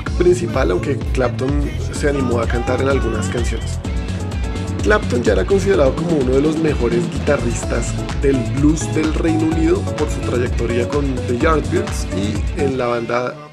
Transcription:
0.06 A1 C#3 E3 G#3 A3 C#4 E4 A4, kick, snare, crash, riser
0.30 A2
0.42 A2 G#3 C#4 E4 A4
0.54 A1, kick, snare
0.65 C#4 E4 G#4 A4
0.77 A2
0.89 A2
1.01 A1, kick, snare
1.25 A2
1.48 A1, kick, snare
1.72 E1
1.95 F#1 F#3 C#4 E4 A4, kick, snare, closed hi-hat, shaker
2.08 closed hi-hat, shaker
2.19 F#2, shaker
2.31 F#2, closed hi-hat, shaker
2.43 F#1, kick, snare, closed hi-hat, shaker
2.55 closed hi-hat, shaker
2.66 F#2 F#3 C#4 E4 A4, shaker
2.78 F#2 F#3 C#4 E4 A4, closed hi-hat, shaker
2.90 F#1, kick, snare, closed hi-hat, shaker
3.02 closed hi-hat, shaker
3.14 F#2, shaker
3.26 closed hi-hat, shaker
3.37 F#1, kick, snare, closed hi-hat, shaker
3.49 closed hi-hat, shaker
3.61 E1, shaker
3.73 closed hi-hat, shaker
3.84 F#1 D3 F#3 B3 D4 F#4 A4, kick, snare, closed hi-hat, shaker
3.97 closed hi-hat, shaker
4.08 F#2, snare, open hi-hat, shaker
4.20 F#2 F#3 B3 D4 G#4, closed hi-hat, shaker
4.32 F#1, kick, snare, closed hi-hat, shaker
4.44 F#3 B3 D4 A4, closed hi-hat, shaker
4.55 F#2, snare, open hi-hat, shaker
4.67 F#2, closed hi-hat, shaker
4.79 F#1, kick, snare, closed hi-hat, shaker
4.91 closed hi-hat, shaker
5.03 F#2, snare, open hi-hat, shaker
5.15 closed hi-hat, shaker
5.26 F#1, kick, snare, closed hi-hat, shaker
5.38 closed hi-hat, shaker
5.50 F#1, snare, open hi-hat, shaker
5.62 closed hi-hat, shaker
5.74 E2 E3 B3 D4 E4 A4, kick, snare, closed hi-hat, shaker
5.86 snare, closed hi-hat, shaker
5.97 E3, snare, open hi-hat, shaker
6.09 E3, snare, closed hi-hat, shaker
6.21 E2, kick, snare, closed hi-hat, shaker
6.33 snare, closed hi-hat, shaker
6.44 E3 B3 D4 F#4, snare, open hi-hat, shaker
6.56 E3 B3 D4 A4, snare, closed hi-hat, shaker
6.68 E2, kick, snare, closed hi-hat, shaker
6.80 snare, closed hi-hat, shaker
6.92 E3, snare, open hi-hat, shaker
7.04 snare, closed hi-hat, shaker
7.15 E2, snare, closed hi-hat, shaker
7.27 snare, closed hi-hat, shaker
7.39 G#1, open hi-hat, shaker
7.51 closed hi-hat, shaker
7.62 A1 C#3 E3 G#3 A3 C#4 E4 A4 E5, kick, closed hi-hat, crash, impact, shaker
7.75 closed hi-hat, shaker
7.86 A2, open hi-hat, shaker
7.98 A3 C#4 E4 G#4 A4 E5, closed hi-hat, shaker
8.10 A1, kick, snare, clap, closed hi-hat, shaker
8.22 closed hi-hat, shaker
8.34 A2 E4 E5, open hi-hat, shaker
8.45 A2, closed hi-hat, shaker
8.57 A1, kick, closed hi-hat, shaker
8.69 closed hi-hat, shaker
8.80 A2 G#3 A3 C#4 E4 G#4 G#5, open hi-hat, shaker
8.93 closed hi-hat, shaker
9.04 A1, kick, snare, clap, closed hi-hat, shaker
9.16 closed hi-hat, shaker
9.28 A2 F#4 F#5, open hi-hat, shaker
9.40 closed hi-hat, shaker
9.51 F#1 F#3 A3 C#4 E4 F#4 A4 F#5, kick, closed hi-hat, shaker
9.64 closed hi-hat, shaker
9.75 F#2, open hi-hat, shaker
9.87 F#3 A3 C#4 E4 A4 C#5, closed hi-hat, shaker
9.99 F#1, kick, snare, clap, closed hi-hat, shaker
10.10 F#3 A3 C#4 E4 A4, closed hi-hat, shaker
10.23 F#2 E4 E5, open hi-hat, shaker
10.34 F#2, closed hi-hat, shaker
10.46 F#1, kick, closed hi-hat, shaker
10.58 closed hi-hat, shaker
10.70 F#2 C#4 C#5, open hi-hat, shaker
10.82 closed hi-hat, shaker
10.93 F#1, kick, snare, clap, closed hi-hat, shaker
11.05 closed hi-hat, shaker
11.17 F#2 B3 B4, open hi-hat, shaker
11.28 closed hi-hat, shaker
11.40 F#1 D3 F#3 A3 B3 D4 F#4 A4 D5, kick, closed hi-hat, shaker
11.52 closed hi-hat, shaker
11.64 F#2, open hi-hat, shaker
11.76 F#3 A3 B3 D4 A4 D5, closed hi-hat, shaker
11.88 F#1, kick, snare, clap, closed hi-hat, shaker
12.00 closed hi-hat, shaker
12.12 F#2 D4 D5, open hi-hat, shaker
12.23 F#2, closed hi-hat, shaker
12.35 F#1, kick, closed hi-hat, shaker
12.47 closed hi-hat, shaker
12.58 F#2 F#3 A3 B3 D4 F#4 A4 F#5, open hi-hat, shaker

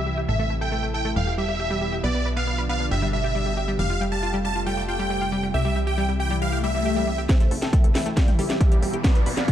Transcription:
Already playing: C2 C3 E3 G3 E4 G4 E5
0.07 G3
0.17 G4
0.28 A1 A3 E4 A4 E5
0.39 A3
0.50 A3
0.61 A4 G5
0.72 A3
0.83 A3
0.94 A4 G5
1.05 A3
1.16 E1 B2 G3 E4 G4 F5
1.27 G4
1.38 G3 E5
1.49 G3
1.60 G4
1.71 G3
1.82 G3
1.93 G4
2.03 B1 D3 F3 B3 D4 F4 D5
2.15 B3
2.26 B4
2.37 B3 F5
2.47 B3
2.58 B4
2.69 B3 F5
2.80 B3
2.91 G1 B2 G3 G4 E5
3.02 G3
3.13 G3 E5
3.24 G4
3.35 G3
3.46 G3
3.57 G4
3.68 G3
3.79 F1 C3 G3 A3 F4 G4 F5
3.90 F4
4.01 G3
4.12 G3 A5
4.23 F4
4.34 G3
4.45 G3 A5
4.56 F4
4.66 G3 G5
4.77 G3
4.88 F4 G5
4.99 G3
5.10 G3
5.21 F4
5.32 G3
5.43 G3
5.54 C2 E3 E4 G4 E5
5.65 G3
5.76 G3
5.87 G4 G5
5.98 G3
6.09 G3
6.20 G4 G5
6.31 G3
6.42 G3 F5, swell
6.53 G4
6.64 G3 E5
6.74 G3
6.85 G4
6.96 G3
7.07 G3
7.18 G4
7.29 C3 E3 A3 E4 A4 C5 E5, kick, snare, closed hi-hat, riser
7.40 A1 A3, closed hi-hat
7.51 A1 A3, open hi-hat
7.62 A1 A4 E5 G5, snare, closed hi-hat
7.73 A3, kick, closed hi-hat
7.84 A1 A3, closed hi-hat
7.95 A1 A4 E5 G5, snare, open hi-hat
8.06 A1 A3, closed hi-hat
8.17 B2 G3 G4 D5 F5, kick, snare, closed hi-hat
8.28 E1 G4, closed hi-hat, mid tom
8.39 E1 G3 G4 E5, open hi-hat
8.50 E1 G3, snare, closed hi-hat
8.61 G4, kick, closed hi-hat
8.71 E1 G3, closed hi-hat
8.82 E1 G3, open hi-hat
8.93 E1 G4, closed hi-hat
9.04 D3 F3 B3 D4 F4 B4 D5, kick, snare, closed hi-hat
9.15 B1 B3, closed hi-hat
9.26 B1 B4, open hi-hat
9.37 B1 B3 D5 F5, snare, closed hi-hat
9.48 kick, closed hi-hat

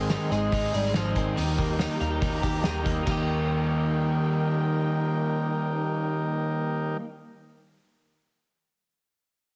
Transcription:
Already playing: G#1 G#2 D#3 G#3 C4 D#4 G#4 D#5 C6
0.09 D#3 G#3 C4 D#4, snare, hi-hat pedal, open hi-hat, tambourine
0.30 G#1 G#3 C4 D#4 G#4, hi-hat pedal, open hi-hat, tambourine
0.51 G#1 G#2 D#3 G#3 C4 D#4, kick, hi-hat pedal, open hi-hat
0.73 G#1 G3 G#3 C4 D#4 G#4, hi-hat pedal, open hi-hat, tambourine
0.93 G#1 D#3 F3 G#3 C4 D#4, snare, hi-hat pedal, open hi-hat, tambourine
1.15 G#1 D#3 G#3 C4 D#4, kick, hi-hat pedal, open hi-hat
1.35 D#2 D#3 G3 A#3 D#4 G4 A#5, hi-hat pedal, open hi-hat, tambourine
1.57 D#2 G3 A#3 D#4, kick, hi-hat pedal, open hi-hat, tambourine
1.78 D#3 G3 A#3 D#4, snare, hi-hat pedal, open hi-hat, tambourine
1.99 D#2 G3 A#3 D#4 F4, hi-hat pedal, open hi-hat, tambourine
2.11 G4
2.22 D#2 D#3 G3 A#3 D#4, kick, hi-hat pedal, open hi-hat, tambourine
2.41 D#2 G3 A#3 D#4 G4 A#5, kick, snare, hi-hat pedal, open hi-hat, tambourine
2.63 D#2 D#3 G3 A#3 D#4 G5, snare, hi-hat pedal, open hi-hat, tambourine
2.79 G5
2.84 D#2 G3 A#3 D#4, kick, hi-hat pedal, open hi-hat
2.93 D#5
3.01 D#3
3.06 D#2 D#3 G3 A#3 D#4 G4 A#4 G5, kick, crash, tambourine
3.10 A#3 G4
3.15 D#4

